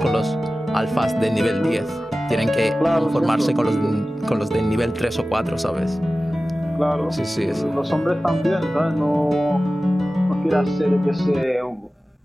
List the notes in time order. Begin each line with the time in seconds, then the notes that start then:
Already playing: D#3
0.01 G#5
0.06 F#5
0.17 A3
0.43 A4
0.67 A3
0.91 B3
1.02 E5
1.16 A3
1.39 A4 B4
1.64 G#4
1.89 A4
2.12 D3 F5
2.30 D5
2.37 A3
2.47 C#5
2.61 D4
2.86 A3 B4
3.11 B3
3.38 A3
3.64 D4 A4
3.92 C#4
4.23 A3
4.50 E2 A4
4.83 E3
5.15 E4
5.45 E3 G#4
5.74 F#3
6.03 E3
6.33 E4
6.63 D4
6.91 E4
7.17 A2 E4
7.36 E3
7.56 A3
7.72 C#4
7.90 E3 C#5
8.09 C#4
8.27 E3 D5
8.44 A3 C#5
8.62 C#4 B4
8.79 E3
8.97 D3
9.14 E3
9.31 D3 A4
9.49 F#3
9.65 D4
9.82 F#3
9.99 D4 B4
10.14 F#3
10.32 D4
10.50 F#3 G#4
10.66 D4 A4
10.85 F#3
11.03 E3
11.18 F#3 F#4
11.34 E3 E4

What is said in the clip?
Con los alfas de nivel 10. Tienen que. Claro, conformarse con los, con los de nivel 3 o 4, ¿sabes? Claro. Sí, sí, es- Los hombres también, ¿sabes? No, no quieras ser, yo que sé, un,